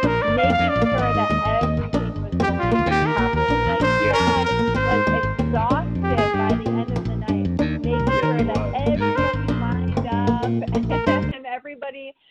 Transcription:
<<
  \new Staff \with { instrumentName = "Trumpet" } { \time 12/8 \key bes \mixolydian \tempo 4. = 127 bes'8 d''8 f''8 f''8 d''8 d''8 ees''2~ ees''8 r8 | r4. g'8 f'8 f'8 g'8 bes'4 bes'4. | c''4 bes'4 bes'4 c''2 r4 | r4 g'8 aes'8 g'8 r2. r8 |
r4 bes'8 c''8 bes'8 r2 bes'8 c''8 r8 | r1 r8 bes'8 c''8 r8 | }
  \new Staff \with { instrumentName = "Nylon-string guitar" } { \time 12/8 \key bes \mixolydian d'4 r8 c'4 bes8 c'4 aes4 c'4 | d'4 r8 c'4 bes8 c'4 bes4 d'4 | d'4 r8 c'4 bes8 c'4 aes4 c'4 | d'4 r8 c'4 bes8 c'4 f4 d'4 |
d'4 r8 c'4 bes8 r4 bes4 d'4 | d'4 r8 c'4 bes8 c'4 bes4 d'4 | }
  \new Staff \with { instrumentName = "Fingered electric bass" } { \clef bass \time 12/8 \key bes \mixolydian bes,,8 r16 g,,16 r16 f,8 f,16 r16 bes,,16 r16 bes,,16 aes,,8 aes,16 r16 ees,16 r16 aes,,16 r16 ees,8 aes,,16 r16 | bes,,8 r16 g,,16 r16 f,8 f,16 r16 bes,,16 r16 d,16 ees,8 ees16 r16 bes,,16 r16 ees,16 r16 bes,,8 f,16 r16 | bes,,8 r16 g,,16 r16 f,8 f,16 r16 bes,,16 r16 bes,,16 aes,,8 aes,16 r16 ees,16 r16 aes,,16 r16 ees,8 aes,,16 r16 | bes,,8. f,8 g,,8 r16 g,8 bes,,16 r16 bes,8 r16 bes,,16 r16 bes,,8 r16 g,8 f,8 |
ees,8 r16 ees,8 c,8 r16 ees8 bes,,16 r16 aes,,8 r16 aes,,8 aes,8 r16 f,,16 r16 aes,,8 | bes,,8. f,8 g,,8 r16 g,8 bes,,16 r16 bes,8 r16 bes,,16 r16 bes,,8 r16 g,8 d,8 | }
>>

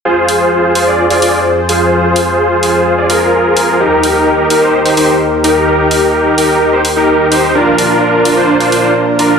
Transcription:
<<
  \new Staff \with { instrumentName = "Supersaw synth" } { \time 4/4 \key f \dorian \tempo 4 = 128 <f' aes' c''>4. <f' aes' c''>16 <f' aes' d''>8 <f' aes' d''>16 <f' aes' d''>8 r8 <f' aes' c''>8 | <f' aes' c''>4. <f' aes' c''>16 <f' aes' c''>8 <f' aes' d''>16 <f' aes' bes'>4. | <ees' g' bes'>4. <ees' g' bes'>16 <ees' g' c''>8 <ees' g' c''>16 <ees' g' c''>8 r8 <ees' g' bes'>8 | <ees' g' bes'>4. <ees' g' bes'>16 <ees' g' bes'>8 <ees' g' c''>16 r16 <ees' g' bes'>8. <ees' g' c''>8 |
<d' f' bes'>4. <d' f' bes'>16 <d' f' c''>8 <d' f' c''>16 <d' f' c''>8 r8 <d' f' bes'>8 | }
  \new Staff \with { instrumentName = "Analog synth pad" } { \time 4/4 \key f \dorian <f, f aes' c''>1~ | <f, f aes' c''>1 | <ees, ees g' bes'>1~ | <ees, ees g' bes'>1 |
<bes, f d' bes'>1 | }
  \new DrumStaff \with { instrumentName = "Drums" } \drummode { \time 4/4 r8 hho8 r8 hho8 r16 hho16 hho8 r8 hho8 | r8 hho8 r8 hho8 r8 hho8 r8 hho8 | r8 hho8 r8 hho8 r16 hho16 hho8 r8 hho8 | r8 hho8 r8 hho8 r8 hho8 r8 hho8 |
r8 hho8 r8 hho8 r16 hho16 hho8 r8 hho8 | }
>>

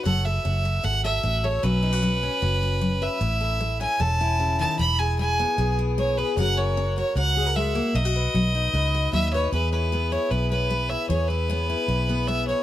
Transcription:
<<
  \new Staff \with { instrumentName = "Fiddle" } { \time 4/4 \key e \major \tempo 4 = 152 fis''8 e''4. fis''8 e''4 cis''8 | b'2.~ b'8 e''8~ | e''4. gis''8 a''4. a''8 | b''8 gis''8 gis''4. r8 cis''8 b'8 |
fis''8 cis''4 cis''8 fis''4 e''4 | dis''2. e''8 cis''8 | b'8 b'4 cis''8 b'8 b'4 e''8 | cis''8 b'2~ b'8 e''8 cis''8 | }
  \new Staff \with { instrumentName = "Steel-string acoustic guitar" } { \time 4/4 \key e \major << { a'8 a'4 fis'8 a'8 a'4 a'8 | <fis cis' fis'>8 dis'16 fis'8. cis'8 fis'8 fis'4 b'8 | e'8 a'4 cis'8 a'8 e'4. | e'8 gis'4 b8 gis'8 e'4 gis'8 |
<cis' fis' ais'>8 ais'4 fis'8 ais'8 gis'16 ais'4~ ais'16 | dis'16 fis'16 b'4 dis'8 b'8 fis'4 b'8 | gis'8 e'8 b8 e'4 b4 e'8 | gis'8 e'8 b8 e'4 b4 e'8 | } \\ { fis4 cis'4 cis4 cis'4 | b,4 fis4 b,4 fis4 | a,4 a4 e4 cis8 dis8 | e4 gis4 b,4 gis4 |
fis4 cis'4 cis4 gis8 ais8 | b,4 fis4 b,4 fis4 | e4 gis4 b,4 gis4 | e4 gis4 b,4 gis4 | } >> }
  \new Staff \with { instrumentName = "Fingered electric bass" } { \clef bass \time 4/4 \key e \major fis,,4 fis,,4 gis,,4 a,,4 | b,,2 fis,,2 | a,,2 e,,2 | e,,2 b,,2 |
fis,,2 cis,2 | b,,4 b,,4 cis,4 dis,4 | e,2 b,,2 | e,2 b,,2 | }
>>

